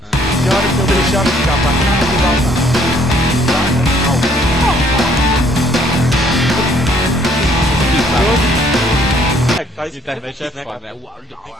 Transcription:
0.13 E1 E2 B2 E3, kick, open hi-hat
0.32 E1 E2 B2, open hi-hat
0.51 G1 G2 D3 G3, snare, open hi-hat
0.69 E1 E2 B2, open hi-hat
0.88 F#1 F#2 C#3 F#3, kick, open hi-hat
1.07 E1 E2 B2, open hi-hat
1.26 D2 D3 A3 D4, snare, open hi-hat
1.44 E1 E2 B2 E3, kick, open hi-hat
1.63 kick, open hi-hat
1.79 C2 C3 G3 C4, kick, open hi-hat
1.98 E1 E2 B2 E3, snare, open hi-hat
2.17 D2 D3 A3 D4, kick, open hi-hat
2.36 E1 E2 B2, kick, open hi-hat
2.56 E1 E2 B2, open hi-hat
2.74 E1 E2 B2 E3, snare, open hi-hat
2.93 E1 E2 B2, open hi-hat
3.10 E1 E2 B2 E3, kick, open hi-hat
3.30 E1 E2 B2, open hi-hat
3.48 G1 G2 D3 G3, snare, open hi-hat
3.67 E1 E2 B2, open hi-hat
3.85 F#1 F#2 C#3 F#3, kick, open hi-hat
4.04 E1 E2 B2, open hi-hat
4.22 D2 D3 A3 D4, snare, open hi-hat
4.42 E1 E2 B2 E3, kick, open hi-hat
4.60 kick, open hi-hat
4.79 C2 C3 G3 C4, kick, open hi-hat
4.98 E1 E2 B2 E3, snare, open hi-hat
5.17 D2 D3 A3 D4, kick, open hi-hat
5.35 E1 E2 B2, kick, open hi-hat
5.56 E1 E2 B2, open hi-hat
5.74 E1 E2 B2 E3, snare, open hi-hat
5.93 E1 E2 B2, open hi-hat
6.12 E1 E2 B2 E3, kick, crash
6.31 E1 E2 B2, open hi-hat
6.49 G1 G2 D3 G3, snare, open hi-hat
6.68 E1 E2 B2, open hi-hat
6.86 F#1 F#2 C#3 F#3, kick, open hi-hat
7.06 E1 E2 B2, open hi-hat
7.24 D2 D3 A3 D4, snare, open hi-hat
7.43 E1 E2 B2 E3, kick, open hi-hat
7.62 kick, open hi-hat
7.80 C2 C3 G3 C4, kick, open hi-hat
7.98 E1 E2 B2 E3, snare, open hi-hat
8.18 G1 G2 D3 G3, kick, open hi-hat
8.36 E1 E2 B2 E3, kick, open hi-hat
8.55 D2 D3 A3 D4, open hi-hat
8.73 A1 A2 E3 A3, snare, open hi-hat
8.92 C2 C3 G3 C4, kick, open hi-hat
9.10 E1 E2 B2 E3, kick, open hi-hat
9.29 E1 E2 B2, open hi-hat
9.48 G1 G2 D3 G3, snare, open hi-hat

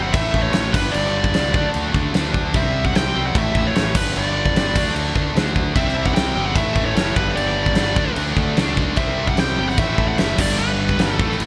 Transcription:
Already playing: G1 C3 G3 C4
0.02 F#5
0.13 A1 A2 E3 E5, kick, crash
0.17 A3
0.34 A1, kick
0.43 C#5
0.53 A1 C#5, snare, crash
0.73 G1 G2 D3 B4, kick, crash
0.78 G3
0.92 G1 D5, crash
1.05 snare
1.24 kick
1.34 C#2 G2 D3 G3, snare, crash
1.54 D2 D3 A3 D4, kick
1.74 D2, crash
1.94 D2, kick
2.14 D2 D3 A3 D4, snare, crash
2.34 kick
2.54 C2 C3 G3 C4 E5, kick, crash
2.85 F#5, kick
2.95 C2 G5, snare, crash
3.16 C2 C3 G3 C4
3.27 F#5
3.35 A1 A2 E3 A3 E5, kick, crash
3.55 A1, kick
3.67 C#5
3.75 A1 C#5, snare, crash
3.95 G1 G2 D3 G3 B4, kick, crash
4.16 G1 D5, crash
4.46 kick
4.56 G1 G2 D3 G3, snare, crash
4.75 D2 D3 A3 D4, kick, crash
4.95 D2, crash
5.16 D2, kick
5.35 D2 D3 A3 D4, snare, crash
5.56 kick
5.75 C2 C3 G3 C4 E5, kick, crash
5.88 snare
6.06 F#5, kick
6.15 C2 C3 G3 C4 G5, snare, crash
6.35 G1 C3 G3 C4
6.46 F#5
6.55 A1 A2 E3 A3 E5, kick, crash
6.76 A1, kick
6.85 C#5
6.95 F#1 A2 E3 A3 C#5, snare, crash
7.15 G1 G2 D3 G3 B4, kick
7.35 G1 G2 D3 G3 D5, crash
7.66 kick
7.75 G1 G2 D3 G3, snare, crash
7.96 D2 D3 A3 D4, kick
8.16 D2 D3 A3 D4, crash
8.36 D2, kick
8.57 C#2 D3 A3 D4, snare, crash
8.77 D3 A3 D4, kick
8.96 C2 C3 G3 C4 E5, kick, crash
9.27 F#5, kick
9.37 C2 C3 G3 C4 G5, snare, crash
9.58 G1 C3 G3 C4
9.69 F#5, snare
9.78 A1 A2 E3 A3 E5, kick, crash
9.98 A1, kick
10.08 F#5
10.18 F#1 A2 E3 A3 E5, snare, crash
10.38 G1 G2 D3 G3 D5, kick, crash
10.58 G1 G2 D3 G3 B4, crash
10.89 kick
10.99 G1 G2 D3 G3, snare, crash
11.14 A4
11.19 A1 A2 E3 A3, kick
11.31 snare
11.39 A1 A2 E3 A3, crash

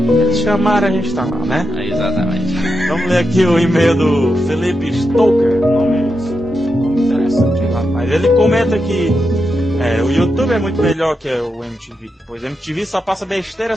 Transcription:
Already playing: A#2 A#3 C#4 F#4 C#5 D#5
0.08 D#2 B4
0.31 G#3
0.54 B3
0.75 F#4
0.98 B3
1.21 D#3
1.45 G#3
1.68 F#4
1.91 D#2 D#5
2.17 F#3
2.42 C#4
2.64 F#4
2.87 C#4
3.10 A#2
3.33 F#3
3.56 F#4
3.77 F#2 G#4
4.00 A#3
4.22 C#4 F#4
4.46 F#4
4.68 C#4
4.91 C#3
5.15 A#3 A#4
5.40 F#4
5.62 C#3 D#5
5.87 A#3
6.08 C#4
6.30 F#4
6.52 C#4
6.73 C#3
6.95 A#3
7.18 F#4
7.32 D#5
7.37 F2 C#5
7.61 G#3
7.82 C#4
8.05 G#4
8.24 C#4 B4
8.46 F3
8.67 G#3
8.90 G#4
9.09 F2
9.31 G#3
9.52 C#4
9.74 G#4
9.96 C#4
10.18 F3
10.39 G#3
10.60 G#4
10.79 D#2 G#4

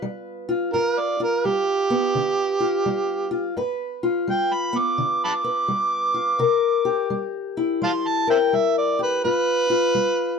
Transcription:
Already playing: B3 F4 B4
0.02 G3
0.49 F4
0.73 G2 F4 A#4
0.99 D5
1.20 F4 A#4
1.45 G3 G4
1.90 B3
2.15 D3
2.60 F4
2.86 G3
3.31 F4
3.57 G2 B4
4.03 F4
4.28 G3 G5
4.53 B5
4.73 B3
4.78 D6
4.98 D3
5.25 A5 B5 D6
5.44 B4
5.68 G3
6.14 F4
6.39 C3 A#4
6.85 G4
7.10 G3
7.57 E4
7.82 G3 F5 A5 C6
8.07 A5
8.27 A#4 C5 E5 G5
8.53 G3 E5
8.78 D5
8.99 G4 B4
9.24 G2 F4 B4
9.70 F4
9.95 G3

